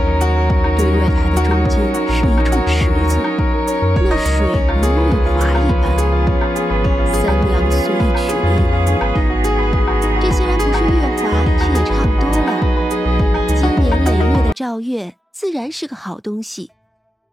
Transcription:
0.00 1.74 D#2 loud
0.00 4.54 F#3 medium
0.00 0.79 C#4 loud
0.00 0.07 D#4 medium
0.00 6.27 D#4 medium
0.00 0.21 F#4 loud
0.00 0.36 A#4 medium
0.00 6.23 A#4 medium
0.00 11.00 C#5 medium
0.07 0.21 D#4 medium
0.21 0.30 F#4 loud
0.21 shaker medium
0.36 0.49 A#4 medium
0.50 0.58 F#4 medium
0.50 kick loud
0.64 0.73 D#4 medium
0.64 low woodblock medium
0.79 0.87 C#4 medium
0.79 shaker medium
0.93 1.07 D#4 medium
1.07 1.21 A#4 medium
1.07 kick loud
1.22 1.36 A#4 medium
1.36 1.45 F#4 loud
1.36 shaker medium
1.51 1.65 D#4 medium
1.51 low woodblock medium
1.65 1.74 C#4 medium
1.65 kick loud
1.80 1.88 D#4 medium
1.94 2.08 F#4 medium
1.94 shaker medium
2.08 2.61 A#1 medium
2.08 2.22 A#4 medium
2.23 2.37 C#4 medium
2.23 kick loud
2.38 2.51 D#4 medium
2.38 low woodblock medium
2.52 2.60 F#4 loud
2.52 shaker medium
2.67 3.19 D#2 loud
2.67 2.80 A#4 medium
2.81 2.89 F#4 medium
2.81 kick loud
2.95 3.03 D#4 medium
3.10 3.18 C#4 medium
3.10 shaker medium
3.24 3.38 D#4 medium
3.24 low woodblock medium
3.39 3.52 A#4 medium
3.39 kick loud
3.53 3.67 A#4 medium
3.67 3.81 C#4 medium
3.67 shaker medium
3.82 3.96 F#2 loud
3.82 3.90 A#4 medium
3.96 4.18 D#1 loud
3.96 4.10 C#5 loud
3.96 kick loud
4.11 4.24 D#5 loud
4.11 low woodblock medium
4.25 4.47 C#2 medium
4.25 4.38 C#5 medium
4.25 shaker medium
4.40 4.53 C#5 medium
4.54 6.36 C#2 loud
4.54 9.16 F3 medium
4.54 4.68 C#4 loud
4.54 kick loud
4.68 4.82 F4 medium
4.68 low woodblock medium
4.76 13.77 B3 medium
4.76 14.52 G#4 medium
4.83 4.91 G#4 loud
4.83 shaker medium
4.97 5.11 B4 medium
5.12 5.20 G#4 medium
5.12 kick loud
5.26 5.34 F4 medium
5.40 5.49 C#4 medium
5.40 shaker medium
5.55 5.68 F4 medium
5.55 low woodblock medium
5.69 5.82 B4 medium
5.69 kick loud
5.83 5.97 B4 medium
5.98 6.06 G#4 loud
5.98 shaker medium
6.12 6.26 F4 medium
6.27 6.35 C#4 medium
6.27 kick loud
6.41 6.50 F4 medium
6.41 low woodblock medium
6.56 6.69 G#4 medium
6.56 shaker medium
6.70 7.22 G#1 medium
6.70 6.84 B4 medium
6.84 6.98 C#4 loud
6.84 kick loud
6.99 7.13 F4 medium
7.13 7.22 G#4 loud
7.13 shaker medium
7.28 7.80 C#2 loud
7.28 7.42 B4 medium
7.28 low woodblock medium
7.42 7.51 G#4 medium
7.42 kick loud
7.57 7.65 F4 medium
7.71 7.79 C#4 medium
7.71 shaker medium
7.85 7.99 F4 medium
8.00 8.13 B4 medium
8.00 kick medium
8.14 8.28 B4 medium
8.14 low woodblock medium
8.29 8.37 G#4 loud
8.29 shaker medium
8.43 8.95 F2 loud
8.43 8.57 F4 medium
8.57 8.66 C#4 medium
8.57 kick loud
8.72 8.80 F4 medium
8.87 9.00 G#4 medium
8.87 shaker medium
9.01 9.12 G#1 medium
9.01 9.15 B4 medium
9.01 low woodblock medium
9.15 10.98 G#1 loud
9.15 14.52 F#3 medium
9.15 9.29 D#4 medium
9.15 kick medium
9.30 9.44 F#4 medium
9.44 9.53 G#4 loud
9.44 shaker medium
9.59 9.72 B4 medium
9.73 9.81 G#4 medium
9.73 14.52 D#5 medium
9.73 kick medium
9.87 9.96 F#4 medium
9.87 low woodblock medium
10.02 10.10 D#4 medium
10.02 shaker medium
10.16 10.30 F#4 medium
10.31 10.43 B4 medium
10.31 kick medium
10.45 10.59 B4 medium
10.59 10.68 G#4 loud
10.59 shaker medium
10.74 10.88 F#4 medium
10.74 low woodblock medium
10.88 10.97 D#4 medium
10.88 kick loud
11.03 11.11 F#4 medium
11.17 11.31 G#4 medium
11.17 shaker medium
11.32 11.84 D#2 medium
11.32 11.45 B4 medium
11.46 11.60 D#4 loud
11.46 kick loud
11.61 11.74 F#4 medium
11.61 low woodblock medium
11.75 11.83 G#4 loud
11.75 shaker medium
11.89 12.42 G#1 loud
11.89 12.03 B4 medium
12.04 12.12 G#4 medium
12.04 kick loud
12.18 12.27 F#4 medium
12.33 12.41 D#4 medium
12.33 shaker medium
12.47 12.61 F#4 medium
12.47 low woodblock medium
12.62 12.75 B4 medium
12.62 kick loud
12.76 12.90 B4 medium
12.91 12.99 G#4 medium
12.91 shaker medium
13.05 13.19 B1 loud
13.05 13.13 G#4 medium
13.19 13.41 G#1 loud
13.19 13.33 G#4 medium
13.19 kick loud
13.34 13.48 G#5 medium
13.34 low woodblock medium
13.48 13.70 C#2 loud
13.48 13.62 D#4 medium
13.48 shaker medium
13.63 13.77 F#4 loud
13.77 14.52 D#2 loud
13.77 13.91 C#4 medium
13.77 13.85 D#4 medium
13.77 kick loud
13.90 14.52 C#4 medium
13.90 14.05 D#4 medium
13.90 13.99 A#4 medium
13.90 low woodblock medium
14.01 14.52 A#4 medium
14.06 14.13 D#4 medium
14.06 14.14 F#4 loud
14.06 shaker medium
14.20 14.25 D#4 medium
14.20 14.34 A#4 medium
14.35 14.43 F#4 medium
14.35 14.42 A#4 medium
14.35 kick loud
14.49 14.52 D#4 medium

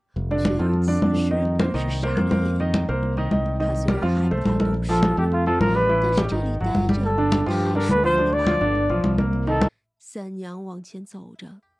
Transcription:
0.16 0.56 F1 medium
0.16 high conga soft
0.30 0.54 D3 medium
0.30 0.54 D4 medium
0.30 0.54 D5 medium
0.30 high conga soft
0.45 high conga medium
0.59 0.99 F2 medium
0.59 0.83 F3 medium
0.59 0.83 F4 medium
0.59 0.83 A4 medium
0.59 high conga soft
0.73 high conga soft
0.88 0.99 D3 medium
0.88 1.00 D4 medium
0.88 1.00 D5 medium
0.88 high conga soft
1.02 1.68 F2 medium
1.02 1.25 D3 medium
1.02 1.26 D4 medium
1.02 1.26 D5 medium
1.02 high conga medium
1.17 high conga soft
1.31 1.54 D#3 medium
1.31 1.54 D#4 medium
1.31 1.54 D#5 medium
1.31 high conga soft
1.45 high conga soft
1.59 1.71 A#3 medium
1.59 1.71 A#4 medium
1.59 1.72 C5 medium
1.59 high conga medium
1.74 2.14 C2 medium
1.74 1.97 D#3 medium
1.74 1.98 D#4 medium
1.74 1.98 D#5 medium
1.74 high conga soft
1.88 high conga soft
2.03 2.14 A#3 medium
2.03 2.15 A#4 medium
2.03 2.15 C5 medium
2.03 high conga soft
2.17 2.83 F2 medium
2.17 2.29 A#3 medium
2.17 2.29 A#4 medium
2.17 2.29 C5 medium
2.17 high conga medium
2.31 2.54 A#3 medium
2.31 2.55 A#4 medium
2.31 2.55 C5 medium
2.31 high conga medium
2.46 high conga soft
2.60 2.83 D#3 medium
2.60 2.83 D#4 medium
2.60 2.84 D#5 medium
2.60 high conga soft
2.74 high conga medium
2.88 3.28 C2 medium
2.88 3.12 A#3 medium
2.88 3.12 A#4 medium
2.88 3.12 C5 medium
2.88 high conga soft
3.03 high conga soft
3.17 3.29 D#3 medium
3.17 3.29 D#4 medium
3.17 3.29 D#5 medium
3.17 high conga soft
3.31 3.97 C2 medium
3.31 3.55 D#3 medium
3.31 3.55 D#4 medium
3.31 3.55 D#5 medium
3.31 high conga medium
3.46 high conga soft
3.60 3.83 D#3 medium
3.60 3.83 D#4 medium
3.60 3.84 D#5 medium
3.60 high conga soft
3.75 high conga soft
3.88 4.00 G3 medium
3.88 4.00 G4 medium
3.88 4.00 A#4 medium
3.88 high conga medium
4.02 4.30 F2 medium
4.02 4.26 F3 medium
4.02 4.26 F4 medium
4.02 4.26 F5 medium
4.02 high conga soft
4.17 high conga soft
4.31 4.45 C2 medium
4.31 4.43 A3 medium
4.31 4.43 A4 medium
4.31 4.43 C5 medium
4.31 high conga soft
4.46 5.12 A#1 medium
4.46 4.58 A3 medium
4.46 4.58 A4 medium
4.46 4.58 C5 medium
4.46 high conga medium
4.60 4.72 A3 medium
4.60 4.72 A4 medium
4.60 4.72 A#4 medium
4.60 high conga medium
4.74 high conga soft
4.89 5.12 F3 medium
4.89 5.13 F4 medium
4.89 5.16 A4 medium
4.89 high conga soft
5.03 high conga medium
5.17 5.57 F2 medium
5.17 5.41 A3 medium
5.17 5.25 G4 medium
5.17 5.41 A4 medium
5.17 high conga soft
5.32 5.46 F4 medium
5.32 high conga soft
5.46 5.70 F3 medium
5.46 5.70 F4 medium
5.46 5.60 A4 medium
5.46 high conga soft
5.60 6.26 A1 medium
5.60 5.77 A#4 medium
5.60 high conga medium
5.75 5.87 G3 medium
5.75 5.87 G4 medium
5.75 6.18 B4 loud
5.75 high conga soft
5.89 6.13 E3 medium
5.89 6.13 E4 medium
5.89 high conga soft
6.03 high conga soft
6.18 6.29 G3 medium
6.18 6.30 G4 medium
6.18 high conga medium
6.32 6.59 G#1 medium
6.32 6.55 D#3 medium
6.32 6.55 D#4 medium
6.32 high conga soft
6.46 high conga soft
6.61 6.74 G#1 medium
6.61 6.84 F#3 medium
6.61 6.84 F#4 medium
6.61 high conga soft
6.75 7.41 G1 medium
6.75 high conga medium
6.89 7.13 G3 medium
6.89 7.13 G4 medium
6.89 high conga medium
7.03 7.49 A4 medium
7.03 high conga soft
7.18 7.41 D3 medium
7.18 7.42 D4 medium
7.18 high conga soft
7.32 high conga medium
7.46 7.86 G2 medium
7.46 7.70 F3 medium
7.46 7.70 F4 medium
7.46 7.76 G4 medium
7.46 high conga soft
7.60 high conga soft
7.75 7.99 D3 medium
7.75 7.99 D4 medium
7.75 7.89 A#4 medium
7.75 high conga soft
7.89 8.56 D2 medium
7.89 8.03 B4 medium
7.89 high conga medium
8.03 8.15 F3 medium
8.03 8.15 F4 medium
8.03 8.35 C5 loud
8.03 high conga soft
8.18 8.41 D3 medium
8.18 8.42 D4 medium
8.18 high conga soft
8.32 9.19 D5 medium
8.32 high conga soft
8.46 8.58 F3 medium
8.46 8.58 F4 medium
8.46 high conga medium
8.61 8.87 G1 medium
8.61 8.84 D3 medium
8.61 8.84 D4 medium
8.61 high conga soft
8.75 high conga soft
8.89 9.03 B1 medium
8.89 9.13 F3 medium
8.89 9.13 F4 medium
8.89 high conga soft
9.04 9.69 C2 medium
9.04 high conga medium
9.18 9.42 A#3 medium
9.18 9.42 A#4 medium
9.18 high conga medium
9.33 high conga soft
9.47 9.69 D#3 medium
9.47 9.69 D#4 medium
9.47 9.69 A4 medium
9.47 high conga soft
9.61 high conga medium

